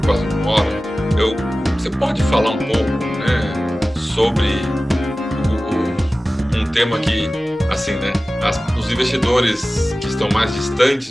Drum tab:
HH |xxxxxxxxxxxxxxxx|xxxxxxxxxxxxxxxx|xxxxxxxxxxxxxxox|xxxxxxxxxxxxxxxx|
SD |----o-------o---|----o-------o---|----o-------o---|----o-------o---|
T1 |----------------|----------------|-------------o--|----------------|
T2 |----------------|----------------|--------------o-|----------------|
FT |----------------|----------------|---------------o|----------------|
BD |o---o---o---o---|o---o---o---o---|o---o---o---o---|o---o---o---o---|

HH |xxxxxxxxxxxxxxxx|
SD |----o-------o---|
T1 |----------------|
T2 |----------------|
FT |----------------|
BD |o---o---o---o---|